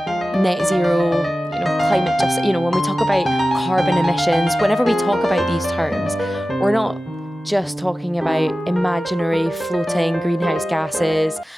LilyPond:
<<
  \new Staff \with { instrumentName = "Grand piano" } { \time 3/4 \key c \minor \tempo 4 = 111 << { f''16 ees''16 d''8 d''16 f''16 d''16 ees''16 d''16 ees''8 f''16 | ees''16 f''16 g''16 f''16 g''4 c'''8 bes''16 aes''16 | g''16 bes''16 aes''8 g''16 bes''16 aes''16 f''16 g''16 f''16 ees''8 | aes'8 bes'16 d''16 c''8 d''8 ees''16 d''16 b'16 d''16 |
c''2 r4 | <c' ees' g'>8 aes'8 bes'8 c''16 aes'16 bes'16 d''16 c''16 ees''16 | d''8 c''8 <f' aes' c''>16 ees''8 d''16 <f' aes' c''>16 ees''8 f''16 | } \\ { aes2. | c'2. | c'2. | c'2 b4 |
c'2. | r2. | r2. | } >> }
  \new Staff \with { instrumentName = "Grand piano" } { \clef bass \time 3/4 \key c \minor f4 ees4 d4 | ees4 c4 d4 | c4 d4 ees4 | f4 f,4 g,4 |
c4 ees4 d4 | ees2 g4 | f4 g4 aes4 | }
>>